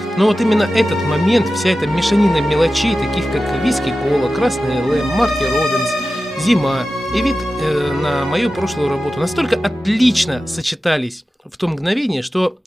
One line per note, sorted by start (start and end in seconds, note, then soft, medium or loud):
0.00 1.82 F#2 medium
0.00 1.70 G#3 medium
0.00 1.82 G#3 medium
0.00 1.83 C#4 medium
0.00 2.57 F#4 medium
0.00 0.35 G#4 medium
0.00 0.38 G#4 medium
0.00 0.34 G#5 medium
0.00 0.35 G#5 medium
0.00 0.37 G#5 medium
0.35 1.46 A#4 loud
0.35 1.48 A#4 loud
0.35 1.45 A#5 loud
0.35 1.50 A#5 loud
0.35 1.48 A#5 loud
1.48 1.86 B4 loud
1.48 1.89 B4 medium
1.48 1.86 B5 medium
1.85 4.83 C#2 medium
1.85 4.84 E3 medium
1.85 4.83 G#3 medium
1.85 4.84 C#4 medium
1.85 2.60 A#4 loud
1.85 2.65 A#4 medium
1.85 2.60 A#5 medium
1.85 2.64 A#5 loud
2.62 4.87 E4 medium
2.62 3.36 G#4 loud
2.62 3.36 G#4 medium
2.62 3.35 G#5 medium
2.62 3.36 G#5 medium
2.62 3.38 G#5 loud
3.34 4.10 F#4 medium
3.34 4.09 F#4 loud
3.34 4.07 F#5 medium
3.34 4.09 F#5 medium
3.34 4.12 F#5 medium
4.09 4.86 G#4 medium
4.09 4.87 G#4 loud
4.09 4.87 G#5 medium
4.09 4.87 G#5 loud
4.09 4.87 G#5 medium
4.86 5.53 B1 medium
4.86 10.55 F#3 medium
4.86 5.06 B3 medium
4.86 5.06 C#4 medium
4.86 10.55 F#4 medium
4.86 6.05 D#5 loud
4.86 6.31 D#5 loud
4.86 6.34 D#6 loud
4.86 6.05 D#6 loud
4.86 6.32 D#6 loud
5.09 5.26 F#3 medium
5.09 5.27 B3 medium
5.28 5.44 B3 medium
5.28 5.45 C#4 medium
5.46 5.63 F#3 medium
5.46 5.63 B3 medium
5.62 6.26 B1 medium
5.62 5.80 B3 medium
5.62 5.80 C#4 medium
5.83 5.99 F#3 medium
5.83 5.99 B3 medium
6.00 6.17 B3 medium
6.00 6.17 C#4 medium
6.18 6.35 F#3 medium
6.18 6.35 B3 medium
6.34 6.98 B1 medium
6.34 6.52 B3 medium
6.34 6.52 C#4 medium
6.34 7.80 C#5 loud
6.34 7.76 C#5 medium
6.34 7.80 C#6 medium
6.34 7.76 C#6 medium
6.34 7.81 C#6 medium
6.55 6.72 F#3 medium
6.55 6.71 B3 medium
6.72 6.89 B3 medium
6.72 6.90 C#4 medium
6.91 7.08 F#3 medium
6.91 7.08 B3 medium
7.07 7.71 B1 medium
7.07 7.25 B3 medium
7.07 7.25 C#4 medium
7.28 7.45 F#3 medium
7.28 7.44 B3 medium
7.46 7.63 B3 medium
7.46 7.63 C#4 medium
7.64 7.81 F#3 medium
7.64 7.81 B3 medium
7.79 8.45 E2 medium
7.79 7.98 E3 medium
7.79 7.98 E4 medium
7.79 8.56 B4 medium
7.79 8.52 B4 medium
7.79 8.53 B5 medium
7.79 8.55 B5 medium
7.79 8.54 B5 medium
8.01 8.18 F#3 medium
8.01 8.18 F#4 medium
8.19 8.36 E3 medium
8.19 8.36 E4 medium
8.37 8.54 F#3 medium
8.37 8.54 F#4 medium
8.53 9.18 E2 medium
8.53 8.71 E3 medium
8.53 8.71 E4 medium
8.53 9.60 G#4 medium
8.53 9.63 G#4 medium
8.53 9.61 G#5 medium
8.53 9.63 G#5 medium
8.73 8.90 F#3 soft
8.73 8.90 F#4 soft
8.91 9.09 E3 medium
8.91 9.09 E4 soft
9.08 9.27 F#3 medium
9.08 9.27 F#4 soft
9.27 9.91 E2 medium
9.27 9.44 E3 medium
9.27 9.44 E4 medium
9.46 9.64 F#3 soft
9.46 9.64 F#4 medium
9.64 9.82 E3 medium
9.64 9.82 E4 soft
9.83 10.00 F#3 soft
9.83 10.00 F#4 soft
10.00 10.62 E2 medium
10.00 10.16 E3 soft
10.00 10.17 E4 medium
10.18 10.36 F#3 soft
10.18 10.36 F#4 soft
10.37 10.54 E3 soft
10.37 10.54 E4 medium
10.56 10.62 F#3 soft
10.56 10.62 F#4 soft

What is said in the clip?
Но вот именно этот момент, вся эта мешанина мелочей, таких как виски кола, красный ЛМ, Марти Робинс, зима и вид э, на мою прошлую работу настолько отлично сочетались в то мгновение, что